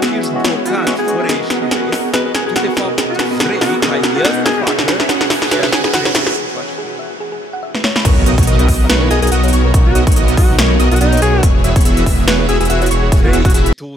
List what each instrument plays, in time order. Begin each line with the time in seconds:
Already playing: ambient pad E3 G#3 C#4 F#4
0.02 analog polysynth B3 E4 F#4 G#4 E5, alto saxophone F#4, snare, closed hi-hat
0.23 analog polysynth B3 E4 F#4 G#4 E5, closed hi-hat
0.34 tine electric piano G#3 B3 C#4 F#4
0.44 analog polysynth B3 E4 F#4 G#4 C#5, snare, closed hi-hat
0.65 analog polysynth B3 E4 F#4 G#4 B4, alto saxophone F#4, closed hi-hat
0.77 analog polysynth B3 E4 F#4 G#4 E5, alto saxophone F#4
0.86 tine electric piano G#3 B3 C#4 F#4, snare, closed hi-hat
0.98 analog polysynth B3 E4 F#4 G#4 F#5, alto saxophone G#4
1.07 tine electric piano G#3 B3 C#4 F#4, closed hi-hat
1.20 analog polysynth B3 E4 F#4 G#4 E5
1.29 ambient pad B2 A#3, analog polysynth B3 F#4 G#4 A#4 D#5, synth arpeggio sound G#4, snare, closed hi-hat, riser
1.50 analog polysynth B3 F#4 G#4 A#4 F#5, synth arpeggio sound B4, snare, closed hi-hat
1.62 analog polysynth B3 F#4 G#4 A#4 D#5
1.71 analog polysynth B3 F#4 G#4 A#4 F#5, synth arpeggio sound G#4, snare, closed hi-hat
1.92 analog polysynth B3 F#4 G#4 A#4 F#5, synth arpeggio sound D#5, snare, open hi-hat
2.13 analog polysynth B3 F#4 G#4 A#4 D#5, synth arpeggio sound G#4, alto saxophone B4, snare, closed hi-hat
2.25 synth arpeggio sound G#4, alto saxophone B4
2.35 analog polysynth B3 F#4 G#4 A#4 F#5, alto saxophone G#4, snare, closed hi-hat
2.46 analog polysynth B3 F#4 G#4 A#4 F#5, alto saxophone G#4, synth arpeggio sound G#4
2.56 analog polysynth B3 F#4 G#4 A#4 F#5, alto saxophone F#4, synth arpeggio sound F#5, snare, closed hi-hat
2.67 alto saxophone F#4, synth arpeggio sound B4
2.77 analog polysynth B3 F#4 G#4 A#4 D#5, snare, closed hi-hat
2.89 synth arpeggio sound G#4
2.98 analog polysynth B3 F#4 G#4 A#4 D#5, synth arpeggio sound G#4, snare, closed hi-hat
3.10 alto saxophone F#4
3.19 analog polysynth B3 F#4 G#4 A#4 F#5, synth arpeggio sound B4, snare, closed hi-hat
3.31 analog polysynth B3 F#4 G#4 A#4 D#5
3.40 analog polysynth B3 F#4 G#4 A#4 F#5, synth arpeggio sound G#4, snare, closed hi-hat
3.61 analog polysynth B3 F#4 G#4 A#4 F#5, alto saxophone F#4, synth arpeggio sound D#5, snare, open hi-hat
3.82 analog polysynth B3 F#4 G#4 A#4 D#5, synth arpeggio sound G#4, snare, closed hi-hat
3.94 synth arpeggio sound G#4
4.03 analog polysynth B3 F#4 G#4 A#4 F#5, snare, closed hi-hat
4.15 analog polysynth B3 F#4 G#4 A#4 F#5, alto saxophone F#4, synth arpeggio sound G#4
4.25 analog polysynth B3 F#4 G#4 A#4 F#5, alto saxophone D#4, synth arpeggio sound F#5, snare, closed hi-hat
4.36 synth arpeggio sound B4
4.46 analog polysynth B3 F#4 G#4 A#4 D#5, alto saxophone G#4, snare, closed hi-hat
4.58 synth arpeggio sound G#4
4.67 ambient pad E3 B3, analog polysynth C#4 F#4 G#4 B4 E5, synth arpeggio sound G#4, snare, closed hi-hat
4.79 snare
4.88 analog polysynth C#4 F#4 G#4 B4 F#5, synth arpeggio sound C#5, snare, closed hi-hat
5.00 analog polysynth C#4 F#4 G#4 B4 E5, snare
5.09 analog polysynth C#4 F#4 G#4 B4 F#5, synth arpeggio sound G#4, snare, closed hi-hat
5.21 snare
5.30 analog polysynth C#4 F#4 G#4 B4 F#5, synth arpeggio sound E5, snare, open hi-hat
5.42 snare
5.51 analog polysynth C#4 F#4 G#4 B4 E5, synth arpeggio sound G#4, alto saxophone B4, snare, closed hi-hat
5.63 synth arpeggio sound G#4, alto saxophone B4, snare
5.72 analog polysynth C#4 F#4 G#4 B4 F#5, alto saxophone G#4, snare, closed hi-hat
5.84 analog polysynth C#4 F#4 G#4 B4 F#5, alto saxophone G#4, synth arpeggio sound G#4, snare
5.94 analog polysynth C#4 F#4 G#4 B4 F#5, alto saxophone F#4, synth arpeggio sound F#5, snare, closed hi-hat
6.05 alto saxophone F#4, synth arpeggio sound C#5, snare
6.15 analog polysynth C#4 F#4 G#4 B4 E5, snare, closed hi-hat
6.26 synth arpeggio sound G#4, snare
6.36 synth arpeggio sound G#4
6.57 synth arpeggio sound C#5
6.78 synth arpeggio sound G#4
6.99 synth arpeggio sound E5
7.20 synth arpeggio sound G#4
7.32 synth arpeggio sound G#4
7.53 synth arpeggio sound F#5
7.63 synth arpeggio sound E5
7.75 synth arpeggio sound B4, snare
7.84 synth arpeggio sound C#5, snare
7.96 synth arpeggio sound B5, snare
8.05 detuned saw bass B1, analog polysynth B3 D#4 F#4 A#4 C#5, synth arpeggio sound A#4, synth pluck C#6, kick, closed hi-hat, crash, impact
8.26 detuned saw bass B1, analog polysynth B3 D#4 F#4 A#4 D#5, synth arpeggio sound C#5, synth pluck D#6, closed hi-hat
8.38 detuned saw bass B1, analog polysynth B3 D#4 F#4 A#4 C#5, synth pluck C#6, kick, closed hi-hat
8.43 closed hi-hat
8.47 detuned saw bass B1, analog polysynth B3 D#4 F#4 A#4 D#5, synth arpeggio sound A#4, synth pluck D#6, closed hi-hat
8.59 closed hi-hat
8.68 detuned saw bass B1, analog polysynth F#4, synth arpeggio sound D#5, synth pluck D#6, kick, open hi-hat
8.89 detuned saw bass B1, analog polysynth B3 D#4 F#4 A#4 C#5, synth arpeggio sound A#4, alto saxophone B4, synth pluck C#6, snare, closed hi-hat
9.01 synth arpeggio sound A#4, alto saxophone B4
9.11 detuned saw bass B1, analog polysynth B3 D#4 F#4 A#4 D#5, alto saxophone G#4, synth pluck D#6, closed hi-hat
9.22 detuned saw bass B1, analog polysynth B3 D#4 F#4 A#4 D#5, alto saxophone G#4, synth arpeggio sound A#4, synth pluck D#6, closed hi-hat
9.27 closed hi-hat
9.32 detuned saw bass B1, analog polysynth B3 D#4 F#4 A#4 D#5, alto saxophone F#4, synth arpeggio sound F#5, synth pluck D#6, closed hi-hat
9.43 alto saxophone F#4, synth arpeggio sound C#5, closed hi-hat
9.48 closed hi-hat
9.53 detuned saw bass B1, analog polysynth B3 D#4 F#4 A#4 C#5, synth pluck C#6, closed hi-hat
9.65 synth arpeggio sound A#4
9.74 detuned saw bass B1, analog polysynth B3 D#4 F#4 A#4 C#5, synth arpeggio sound A#4, synth pluck C#6, kick, closed hi-hat
9.86 alto saxophone F#4
9.95 detuned saw bass B1, analog polysynth B3 D#4 F#4 A#4 D#5, synth arpeggio sound C#5, synth pluck D#6, closed hi-hat
10.07 detuned saw bass B1, analog polysynth B3 D#4 F#4 A#4 C#5, synth pluck C#6, kick, closed hi-hat
10.12 closed hi-hat
10.16 detuned saw bass B1, analog polysynth B3 D#4 F#4 A#4 D#5, synth arpeggio sound A#4, synth pluck D#6, closed hi-hat
10.28 closed hi-hat
10.37 detuned saw bass B1, alto saxophone F#4, synth arpeggio sound D#5, synth pluck D#6, kick, open hi-hat
10.58 detuned saw bass B1, analog polysynth B3 D#4 F#4 A#4 C#5, synth arpeggio sound A#4, synth pluck C#6, snare, closed hi-hat
10.70 synth arpeggio sound A#4
10.80 detuned saw bass B1, analog polysynth B3 D#4 F#4 A#4 D#5, synth pluck D#6, closed hi-hat
10.91 detuned saw bass B1, analog polysynth B3 D#4 F#4 A#4 D#5, alto saxophone F#4, synth arpeggio sound A#4, synth pluck D#6, closed hi-hat
10.96 closed hi-hat
11.01 detuned saw bass B1, analog polysynth B3 D#4 F#4 A#4 D#5, alto saxophone D#4, synth arpeggio sound F#5, synth pluck D#6, closed hi-hat
11.13 synth arpeggio sound C#5, closed hi-hat
11.17 closed hi-hat
11.22 detuned saw bass B1, analog polysynth B3 D#4 F#4 A#4 C#5, alto saxophone G#4, synth pluck C#6, closed hi-hat
11.34 synth arpeggio sound A#4
11.43 detuned saw bass E1, synth arpeggio sound G#4, synth pluck C#6, kick, closed hi-hat
11.64 detuned saw bass E1, analog polysynth B3 E4 F#4 G#4 E5, synth arpeggio sound C#5, synth pluck E6, closed hi-hat
11.76 detuned saw bass E1, analog polysynth B3 E4 G#4 C#5, synth pluck C#6, kick, closed hi-hat
11.81 closed hi-hat
11.85 detuned saw bass E1, analog polysynth B3 E4 F#4 G#4 E5, synth arpeggio sound G#4, synth pluck E6, closed hi-hat
11.97 closed hi-hat
12.06 detuned saw bass E1, analog polysynth B3 E4 F#4 G#4 E5, synth arpeggio sound E5, synth pluck E6, kick, open hi-hat
12.27 detuned saw bass E1, analog polysynth B3 E4 F#4 G#4 C#5, synth arpeggio sound G#4, alto saxophone B4, synth pluck C#6, snare, closed hi-hat
12.39 synth arpeggio sound G#4, alto saxophone B4
12.49 detuned saw bass E1, analog polysynth B3 E4 F#4 G#4 E5, alto saxophone G#4, synth pluck E6, closed hi-hat
12.60 detuned saw bass E1, analog polysynth B3 E4 F#4 G#4 E5, alto saxophone G#4, synth arpeggio sound G#4, synth pluck E6, closed hi-hat
12.65 closed hi-hat
12.70 detuned saw bass E1, analog polysynth B3 E4 F#4 G#4 E5, alto saxophone F#4, synth arpeggio sound F#5, synth pluck E6, closed hi-hat
12.82 alto saxophone F#4, synth arpeggio sound C#5, closed hi-hat
12.86 closed hi-hat
12.91 detuned saw bass E1, analog polysynth B3 E4 F#4 G#4 C#5, synth pluck C#6, closed hi-hat
13.03 synth arpeggio sound G#4
13.12 detuned saw bass E1, analog polysynth G#4, synth arpeggio sound G#4, synth pluck C#6, kick, closed hi-hat
13.24 alto saxophone F#4
13.33 detuned saw bass E1, analog polysynth B3 E4 F#4 G#4 E5, synth arpeggio sound C#5, synth pluck E6, closed hi-hat
13.45 detuned saw bass E1, analog polysynth B3 E4 F#4 G#4 C#5, alto saxophone F#4, synth pluck C#6, kick, closed hi-hat
13.50 closed hi-hat
13.54 detuned saw bass E1, analog polysynth B3 E4 F#4 G#4 E5, alto saxophone F#4, synth arpeggio sound G#4, synth pluck E6, closed hi-hat
13.66 closed hi-hat